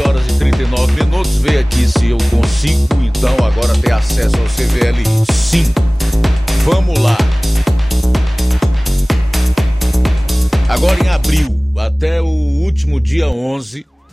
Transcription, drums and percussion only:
0.05 kick loud
0.05 closed hi-hat medium
0.17 snare soft
0.29 closed hi-hat medium
0.29 open hi-hat loud
0.53 kick loud
0.53 snare loud
0.53 closed hi-hat medium
0.65 snare medium
0.77 closed hi-hat medium
0.77 open hi-hat loud
0.89 snare soft
1.00 kick loud
1.00 closed hi-hat medium
1.13 snare soft
1.24 closed hi-hat medium
1.24 open hi-hat loud
1.48 kick loud
1.48 snare loud
1.48 closed hi-hat medium
1.72 snare soft
1.72 closed hi-hat medium
1.72 open hi-hat loud
1.96 kick loud
1.96 closed hi-hat medium
2.20 snare soft
2.20 closed hi-hat medium
2.20 open hi-hat loud
2.43 kick loud
2.43 snare loud
2.43 closed hi-hat medium
2.55 closed hi-hat soft
2.67 closed hi-hat medium
2.67 open hi-hat loud
2.91 kick loud
2.91 closed hi-hat medium
3.15 closed hi-hat medium
3.15 open hi-hat loud
3.27 snare medium
3.39 kick loud
3.39 closed hi-hat medium
3.51 snare soft
3.62 closed hi-hat medium
3.62 open hi-hat loud
3.74 closed hi-hat medium
3.86 kick loud
3.86 closed hi-hat medium
3.86 shaker soft
3.98 snare soft
4.10 closed hi-hat medium
4.10 open hi-hat loud
4.10 shaker medium
4.22 shaker soft
4.34 kick loud
4.34 snare loud
4.34 closed hi-hat medium
4.34 shaker soft
4.46 snare medium
4.57 closed hi-hat medium
4.57 open hi-hat loud
4.57 shaker medium
4.70 snare soft
4.70 shaker soft
4.81 kick loud
4.81 closed hi-hat medium
4.81 shaker soft
4.93 snare soft
5.05 closed hi-hat medium
5.05 open hi-hat loud
5.05 shaker medium
5.17 shaker soft
5.29 kick loud
5.29 snare loud
5.29 closed hi-hat medium
5.29 shaker soft
5.53 snare soft
5.53 closed hi-hat medium
5.53 open hi-hat loud
5.53 shaker medium
5.65 shaker soft
5.77 kick loud
5.77 closed hi-hat medium
5.77 shaker soft
6.00 snare soft
6.00 closed hi-hat medium
6.00 open hi-hat loud
6.00 shaker medium
6.12 shaker soft
6.24 kick loud
6.24 snare loud
6.24 closed hi-hat medium
6.24 shaker soft
6.36 closed hi-hat soft
6.48 snare loud
6.48 closed hi-hat medium
6.48 open hi-hat loud
6.48 shaker medium
6.60 snare soft
6.60 shaker soft
6.72 kick loud
6.72 closed hi-hat medium
6.72 shaker soft
6.96 closed hi-hat medium
6.96 open hi-hat loud
6.96 shaker medium
7.08 snare medium
7.08 shaker soft
7.19 kick loud
7.19 snare loud
7.19 closed hi-hat medium
7.19 shaker soft
7.32 snare medium
7.43 closed hi-hat medium
7.43 open hi-hat loud
7.43 shaker medium
7.55 snare soft
7.55 shaker soft
7.67 kick loud
7.67 closed hi-hat medium
7.67 shaker soft
7.79 snare soft
7.91 closed hi-hat medium
7.91 open hi-hat loud
7.91 shaker medium
8.03 shaker soft
8.15 kick loud
8.15 snare loud
8.15 closed hi-hat medium
8.15 shaker soft
8.27 snare medium
8.39 closed hi-hat medium
8.39 open hi-hat medium
8.39 shaker medium
8.51 snare soft
8.51 shaker soft
8.62 kick loud
8.62 closed hi-hat medium
8.62 shaker soft
8.74 snare soft
8.86 closed hi-hat medium
8.86 open hi-hat loud
8.86 shaker medium
8.98 shaker soft
9.10 kick loud
9.10 snare loud
9.10 closed hi-hat medium
9.10 shaker soft
9.34 snare loud
9.34 closed hi-hat medium
9.34 open hi-hat loud
9.34 shaker medium
9.46 shaker soft
9.58 kick loud
9.58 snare loud
9.58 closed hi-hat medium
9.58 shaker soft
9.81 snare soft
9.81 closed hi-hat medium
9.81 open hi-hat loud
9.81 shaker medium
9.94 shaker soft
10.05 kick loud
10.05 snare loud
10.05 closed hi-hat medium
10.05 shaker soft
10.17 closed hi-hat soft
10.29 closed hi-hat medium
10.29 open hi-hat loud
10.29 shaker medium
10.41 shaker soft
10.53 kick loud
10.53 snare loud
10.53 closed hi-hat medium
10.53 shaker soft
10.65 closed hi-hat soft
10.77 closed hi-hat medium
10.77 open hi-hat loud
10.77 shaker medium
10.89 snare loud
10.89 closed hi-hat medium
10.89 shaker soft
11.00 kick loud
11.00 closed hi-hat soft
11.00 shaker soft
11.13 closed hi-hat medium
11.24 closed hi-hat medium
11.24 open hi-hat loud
11.24 shaker medium
11.36 snare soft
11.36 shaker soft
11.48 crash medium

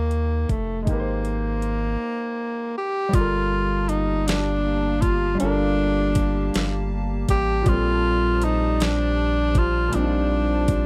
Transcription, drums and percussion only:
0.11 closed hi-hat soft
0.49 kick medium
0.49 closed hi-hat soft
0.87 kick loud
0.87 closed hi-hat medium
1.25 closed hi-hat soft
1.62 closed hi-hat soft
3.14 kick loud
3.14 closed hi-hat medium
3.89 closed hi-hat medium
4.28 snare loud
4.28 closed hi-hat medium
5.02 kick medium
5.02 closed hi-hat medium
5.40 closed hi-hat medium
6.15 kick medium
6.15 closed hi-hat medium
6.54 snare loud
6.54 closed hi-hat medium
7.29 kick medium
7.29 closed hi-hat medium
7.66 kick loud
7.66 closed hi-hat medium
8.42 closed hi-hat medium
8.80 snare loud
8.80 closed hi-hat medium
9.55 kick loud
9.55 closed hi-hat medium
9.93 closed hi-hat medium
10.68 kick medium
10.68 closed hi-hat medium

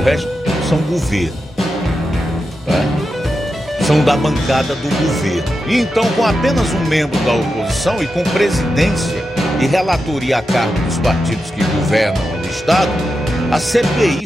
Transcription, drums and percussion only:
0.19 open hi-hat soft
0.46 snare medium
0.46 open hi-hat medium
0.74 open hi-hat soft
1.02 kick medium
1.02 open hi-hat medium
1.30 open hi-hat soft
1.57 snare loud
1.57 open hi-hat medium
1.72 snare soft
1.86 kick loud
1.86 open hi-hat soft
2.13 kick medium
2.13 open hi-hat medium
2.41 open hi-hat soft
2.69 snare loud
2.69 open hi-hat medium
2.97 open hi-hat soft
3.25 kick loud
3.25 open hi-hat medium
3.52 open hi-hat soft
3.80 snare loud
3.80 open hi-hat medium
3.95 snare soft
4.08 open hi-hat medium
4.36 kick loud
4.36 crash loud
4.64 ride medium
4.91 snare loud
4.91 ride medium
5.19 ride medium
5.46 kick loud
5.46 ride medium
5.74 ride medium
6.02 snare loud
6.02 ride medium
6.30 kick medium
6.30 ride medium
6.57 kick loud
6.57 ride medium
6.85 ride medium
7.13 snare loud
7.13 ride medium
7.42 ride medium
7.69 kick loud
7.69 ride medium
7.98 ride medium
8.25 snare loud
8.25 ride medium
8.53 kick loud
8.53 ride medium
8.81 kick loud
8.81 ride medium
9.09 ride medium
9.37 snare loud
9.37 ride medium
9.65 ride medium
9.92 kick medium
9.92 ride medium
10.21 ride medium
10.48 snare loud
10.48 ride medium
10.76 kick loud
10.76 ride medium
11.04 kick loud
11.04 ride medium
11.32 ride medium
11.60 snare loud
11.60 ride medium
11.88 ride medium
12.15 kick loud
12.15 ride medium
12.43 ride medium
12.71 snare loud
12.71 ride loud
12.99 ride medium
13.27 kick loud
13.27 ride medium
13.55 ride medium
13.83 snare loud
13.83 ride medium
14.11 ride medium

